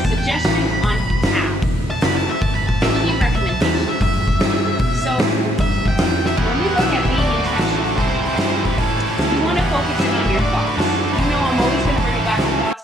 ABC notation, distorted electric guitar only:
X:1
M:4/4
L:1/8
Q:"Swing" 1/4=151
K:Em
V:1 name="Distorted electric guitar"
z8 | z8 | z8 | z8 |
[E,B,EG]4 [D,A,DF]4 | [C,E,G,CE]4 [A,,E,A,^CE]4 | [E,G,B,E]4 [D,A,DF]4 | [C,E,G,CE]4 [A,,E,A,^CE]4 |]